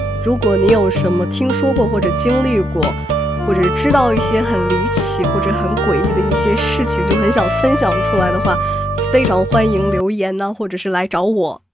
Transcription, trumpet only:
3.39 F4
3.63 A4
3.91 C#5
4.17 A4
4.45 A#4
4.99 G4
5.24 E4
5.54 F4
5.79 G4
6.07 A4
6.32 A#4
6.61 A4
6.85 A#4
7.13 C#5
7.39 E5
7.68 D5
9.81 D5

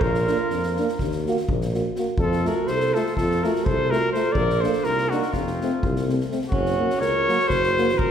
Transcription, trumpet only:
0.01 A#4
2.20 A4
2.47 A#4
2.67 C5
2.94 A4
3.17 A4
3.44 A#4
3.65 C5
3.91 A#4
4.12 C5
4.32 D5
4.61 C5
4.85 A#4
5.11 F#4
5.33 F4
6.49 F#4
7.00 C#5
7.48 C5
7.98 A#4

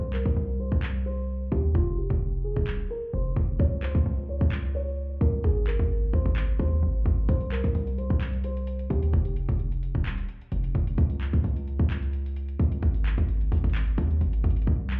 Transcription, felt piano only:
Already playing: C5
0.13 A#4
0.60 C5
1.06 C5
1.52 G4
1.75 F4
1.98 G4
2.44 G#4
2.90 A#4
3.13 C5
3.60 C#5
3.83 C5
4.29 C#5
4.75 C#5
5.21 A#4
5.44 G#4
5.67 A#4
6.13 C5
6.59 C5
7.29 C5
7.52 A#4
7.98 C5
8.44 C5
8.90 G4

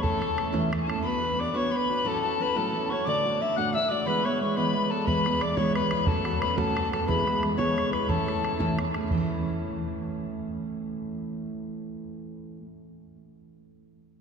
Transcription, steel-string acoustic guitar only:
0.02 A2 E3 A3 C#4 E4
0.20 A3 C#4 E4
0.36 E3 A3 C#4 E4
0.52 A2 E3 A3 C#4 E4
0.71 E3 A3 C#4 E4
0.87 A3 C#4 E4
1.03 B3 D4 F#4 B4
1.21 D4 F#4 B4
1.37 B3 D4 F#4 B4
1.54 B3 D4 F#4 B4
1.71 B3 D4 F#4 B4
1.89 D4 F#4 B4
2.04 A2 F#3 C#4 E4 F#4
2.23 C#4 E4 F#4
2.40 F#3 C#4 E4 F#4
2.55 A2 F#3 C#4 E4 F#4
2.74 F#3 C#4 E4 F#4
2.90 C#4 E4 F#4
3.07 D2 A2 D3 A3 D4 F#4
3.25 D3 A3 D4 F#4
3.41 D3 A3 D4 F#4
3.58 D2 A2 D3 A3 D4 F#4
3.75 D3 D4 F#4
3.91 D3 A3 D4 F#4
4.06 E3 G#3 B3 E4
4.24 G#3 B3 E4
4.41 E3 G#3 B3 E4
4.57 E3 G#3 B3 E4
4.74 E3 G#3 B3 E4
4.90 G#3 B3 E4
5.07 E3 G#3 B3 E4
5.25 G#3 B3 E4
5.41 E3 G#3 B3 E4
5.58 E3 G#3 B3 E4
5.76 E3 G#3 B3 E4
5.92 G#3 B3 E4
6.07 F#3 A3 C#4 F#4
6.24 A3 C#4 F#4
6.41 F#3 A3 C#4 F#4
6.58 F#3 A3 C#4 F#4
6.75 F#3 A3 C#4 F#4
6.92 A3 C#4 F#4
7.08 E3 G#3 B3 E4
7.26 G#3 B3 E4
7.42 E3 G#3 B3 E4
7.57 E3 G#3 B3 E4
7.76 E3 G#3 B3 E4
7.91 G#3 B3 E4
8.08 A2 E3 A3 C#4 E4
8.26 A3 C#4 E4
8.42 E3 A3 C#4 E4
8.59 A2 E3 A3 C#4 E4
8.78 E3 A3 C#4 E4
8.94 A3 C#4 E4
9.08 A2 E3
9.14 A3 C#4
9.20 E4

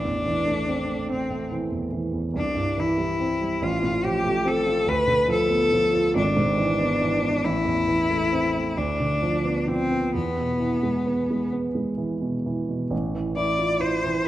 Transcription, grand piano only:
Already playing: A1
0.05 E2
0.26 E3
0.47 A3
0.68 C4
0.90 A3
1.09 C4
1.30 A3
1.51 E3
1.71 E2
1.93 E3
2.12 E2
2.34 C2
2.55 G2
2.77 E3
2.98 G3
3.20 C4
3.41 G3
3.62 A1
3.83 A2
4.04 F3
4.24 A3
4.45 C4
4.66 F4
4.86 D2
5.07 D3
5.28 F3
5.49 B3
5.72 F3
5.93 F4
6.15 G#1
6.37 G#2
6.58 E3
6.80 B3
7.01 E3
7.22 B3
7.44 A1
7.65 E2
7.88 E3
8.10 A3
8.32 C4
8.55 A3
8.77 D2
9.00 D3
9.22 F3
9.45 B3
9.68 F3
9.91 B3
10.14 E2
10.37 B2
10.60 E3
10.83 G#3
11.06 B3
11.31 G#3
11.53 B3
11.75 G#3
11.98 E3
12.22 B2
12.46 E3
12.68 B2
12.90 A1
13.14 E3
13.37 E4
13.59 F4
13.80 E4
14.04 E3

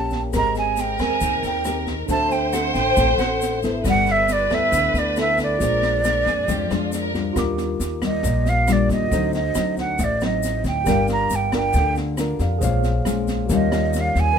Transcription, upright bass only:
Already playing: A#1
0.33 G#1
0.99 D#2
1.21 D#2
1.43 D#2
2.09 D2
2.75 A1
2.97 A1
3.17 A1
3.85 G1
4.51 D2
4.72 D2
4.94 D2
5.60 A#1
6.26 F2
6.48 F2
6.71 F2
7.36 D#2
7.80 D#2
8.23 A#1
8.89 D#2
9.11 D2
9.56 D2
9.99 A1
10.64 D2
10.87 G1
11.30 G1
11.74 D2
12.39 F2
12.61 A#1
13.06 A#1
13.50 D#2
14.15 D#2

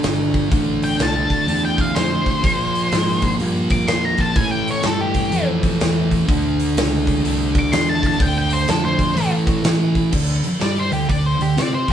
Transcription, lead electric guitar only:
0.84 G5
1.02 A5
1.65 G5
1.81 F5
1.95 C5
3.72 D6
3.88 C6
4.05 A#5
4.21 A5
4.36 G#5
4.51 G5
4.71 C#5
4.86 A4
5.01 G4
7.59 D6
7.73 C6
7.89 A5
8.07 A5
8.22 G5
8.38 G5
8.53 C5
8.70 A4
8.85 C5
10.62 D5
10.80 C5
10.93 G4
11.09 D5
11.26 C5
11.42 G4
11.58 D5
11.74 C5

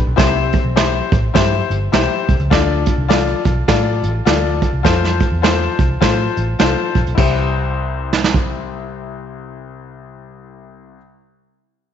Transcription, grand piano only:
0.16 C4 E4 G4 C5
0.76 E4 G4 C5
1.34 E4 G4 C5
1.92 E4 G4 C5
2.50 D3 F4 A4 D5
3.08 F4 A4 D5
3.68 F4 A4 D5
4.25 F4 A4 D5
4.83 F4 A4 C5
5.42 F4 A4 C5
6.00 F4 A4 C5
6.59 F4 A4 C5
7.15 C2 E4 G4
7.20 C5

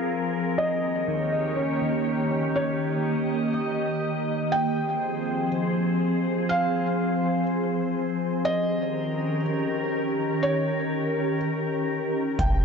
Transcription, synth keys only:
Already playing: F5
0.58 D#5
1.08 D#3
1.32 D#5
1.57 C#4
1.82 D#3
2.31 C#4
3.54 D#5

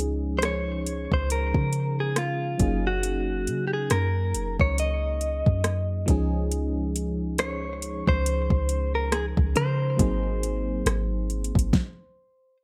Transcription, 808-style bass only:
Already playing: C#2
1.12 C#2
1.55 C#3
2.60 F#1
3.47 C#3
3.91 F#2
4.34 F1
4.60 C#2
5.47 F#2
6.08 C#2
8.08 C#2
8.50 C#2
9.37 C#2
9.56 C#3
9.99 G#1
10.86 G#1
11.55 G#1

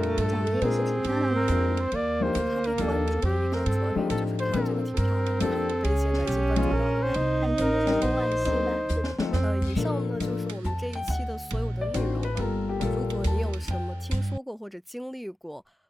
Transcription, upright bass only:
Already playing: F2
0.18 G2
0.62 A#2
1.05 G#2
1.49 F2
1.92 D#2
2.35 D2
2.80 D#2
3.23 F2
3.66 G2
3.96 muted upright bass stroke
4.10 A2
4.54 A#2
4.98 G2
5.41 F2
5.84 C#2
6.28 B1
6.71 A#1
7.16 C2
7.59 A1
8.02 A#1
8.46 D2
8.90 D#2
9.19 muted upright bass stroke
9.33 F2
9.76 A#2
10.20 A2
10.65 F2
11.08 D2
11.51 A#1
11.94 A1
12.38 G1
12.81 A#1
13.25 D#2
13.68 F2
14.12 G2

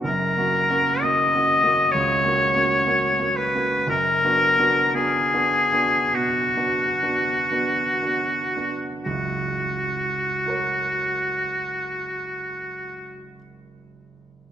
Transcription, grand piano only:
0.04 F#1 F#2
0.37 A#3 C#4 F#4
0.70 A#3 C#4 F#4
1.02 A#3 C#4 F#4
1.34 A#3 C#4 F#4
1.63 A#3 C#4 F#4
1.94 C#2
2.24 A#3 C#4 F#4
2.55 A#3 C#4 F#4
2.87 A#3 C#4 F#4
3.19 A#3 C#4 F#4
3.55 A#3 C#4 F#4
3.87 F#1 F#2
4.24 B3 D4 F#4
4.59 B3 D4 F#4
4.95 B3 D4 F#4
5.34 B3 D4 F#4
5.73 B3 D4 F#4
6.13 B2
6.57 B3 D4 F#4
7.03 B3 D4 F#4
7.51 B3 D4 F#4
8.02 B3 D4 F#4
8.56 B3 D4 F#4
9.06 F#1 C#2
10.46 F#4 A#4 C#5

